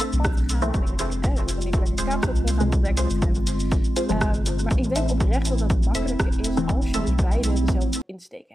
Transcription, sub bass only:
0.12 0.71 B1 loud
0.74 1.95 F1 loud
1.98 2.19 D#1 loud
2.23 3.06 C2 medium
3.10 3.81 G1 medium
4.09 4.67 G1 loud
4.71 5.91 A1 loud
5.95 6.15 E1 loud
6.20 7.03 E1 medium
7.07 7.78 B1 medium

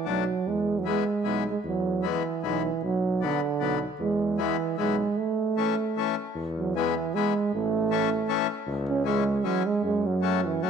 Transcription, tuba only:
0.07 0.32 B1 medium
0.46 0.97 E2 medium
1.24 1.51 B1 medium
1.64 2.16 E2 medium
2.43 2.69 B1 medium
2.82 3.33 B1 medium
3.61 3.86 B1 medium
3.99 4.50 E2 medium
4.79 5.03 B1 medium
6.35 7.12 E2 medium
7.53 8.28 A1 medium
8.67 9.42 C#2 loud
9.83 10.59 F#2 medium

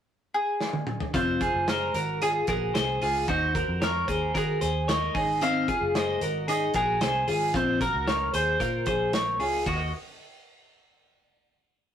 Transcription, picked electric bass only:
1.14 1.48 F1 medium
1.54 1.89 F#1 medium
1.94 2.40 G#1 medium
2.48 2.71 A#1 medium
2.75 2.98 C2 medium
3.02 3.24 C#2 medium
3.28 3.62 D#2 medium
3.68 4.02 F2 medium
4.08 4.31 D#2 medium
4.35 4.58 D#3 medium
4.61 5.07 D#2 medium
5.15 5.72 G#1 medium
5.81 6.15 F#1 medium
6.21 6.67 G#1 medium
6.75 6.97 A#1 medium
7.01 7.24 C2 medium
7.28 7.50 G#1 medium
7.54 7.88 A#1 medium
7.94 8.28 C#2 medium
8.34 8.56 D#2 medium
8.60 8.83 A#2 medium
8.86 9.40 A#1 medium
9.40 9.62 C#2 medium
9.67 9.91 D#2 medium

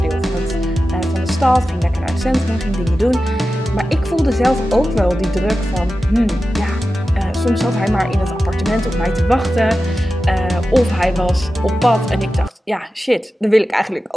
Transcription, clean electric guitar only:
0.11 0.17 B3 medium
0.24 0.34 E3 medium
0.37 0.43 B3 medium
0.50 0.57 B3 medium
0.63 0.70 E3 loud
0.76 0.83 E3 medium
0.90 0.96 E3 loud
1.03 1.09 E3 medium
1.16 1.22 B3 loud
1.29 1.39 E3 medium
1.42 1.49 B3 medium
1.55 1.62 B3 medium
1.69 1.75 E3 loud
1.82 1.88 E3 medium
1.95 2.01 E3 loud
2.08 2.15 E3 medium
2.21 2.28 B3 loud
2.34 2.44 E3 medium
2.47 2.54 B3 medium
2.61 2.67 B3 medium
2.74 2.80 E3 loud
2.87 2.94 D3 medium
3.00 3.07 D3 medium
3.13 3.20 D3 medium
3.26 3.33 A3 loud
3.40 3.49 D3 medium
3.53 3.59 A3 medium
3.66 3.72 A3 medium
3.79 3.86 D3 loud
3.92 3.99 D3 medium
4.05 4.12 D3 loud
4.19 4.25 D3 medium
4.32 4.38 A3 medium
4.45 4.55 D3 medium
4.58 4.65 A3 medium
4.71 4.78 A3 medium
4.84 4.91 D3 loud
4.97 5.04 G3 medium
5.11 5.17 G3 medium
5.24 5.30 G3 medium
5.37 5.44 D4 loud
5.50 5.60 G3 medium
5.63 5.70 D4 medium
5.76 5.83 D4 medium
5.89 5.96 G3 loud
6.03 6.09 G3 medium
6.16 6.22 G3 loud
6.29 6.36 G3 medium
6.42 6.52 D4 medium
6.55 6.62 B3 medium
6.68 6.78 G3 loud
6.81 6.91 G3 medium
6.95 7.01 G3 loud
7.08 7.14 E3 medium
7.21 7.28 E3 medium
7.34 7.41 E3 medium
7.47 7.54 B3 loud
7.60 7.70 E3 medium
7.74 7.80 B3 medium
7.87 7.93 B3 medium
8.00 8.07 E3 loud
8.13 8.20 E3 medium
8.26 8.33 E3 medium
8.39 8.46 E3 medium
8.52 8.59 B3 medium
8.66 8.76 E3 medium
8.79 8.85 B3 medium
8.92 8.99 B3 medium
9.05 9.12 E3 loud
9.18 9.25 E3 medium
9.32 9.38 E3 loud
9.45 9.51 E3 medium
9.58 9.65 B3 loud
9.71 9.81 E3 medium
9.84 9.91 B3 medium
9.98 10.04 B3 medium
10.11 10.17 E3 loud
10.24 10.30 E3 medium
10.37 10.44 E3 loud
10.50 10.57 E3 medium
10.63 10.70 B3 loud
10.76 10.86 E3 medium
10.90 10.96 B3 medium
11.03 11.09 B3 medium
11.16 11.22 E3 loud
11.29 11.36 D3 medium
11.42 11.49 D3 loud
11.55 11.62 D3 medium
11.68 11.75 A3 loud
11.82 11.92 D3 medium
11.95 12.01 A3 medium
12.08 12.15 A3 medium
12.21 12.28 D3 loud
12.34 12.41 D3 medium

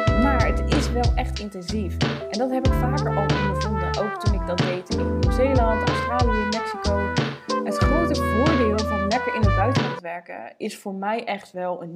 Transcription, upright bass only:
0.08 1.33 C2 loud
1.69 1.99 E2 medium
2.66 3.91 D2 loud
4.27 4.56 F2 medium
4.92 6.49 E2 medium
6.85 7.15 E2 medium
7.82 9.07 E2 loud
9.43 9.73 G#2 medium

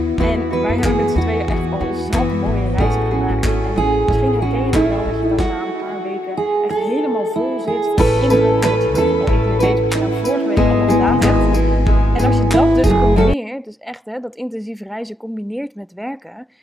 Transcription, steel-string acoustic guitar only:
0.21 0.29 B4 medium
0.53 0.76 B4 medium
0.78 0.84 A4 medium
0.85 1.17 G#4 medium
1.18 1.50 F#4 medium
1.51 2.43 F#4 medium
2.81 3.77 F#4 medium
3.78 4.38 G#4 medium
4.42 4.75 F#4 medium
4.75 5.21 E4 medium
5.40 6.37 F#4 medium
6.37 6.70 G#4 medium
6.70 7.30 A4 medium
7.36 7.65 E4 medium
7.68 7.97 G#4 medium
8.00 8.32 A4 loud
8.33 8.62 A4 loud
8.65 8.74 B4 loud
8.98 9.57 A4 loud
9.63 9.71 F#4 medium
9.95 10.41 E4 medium
12.54 12.85 E4 medium
12.85 13.18 G#4 loud
13.18 13.27 A4 loud

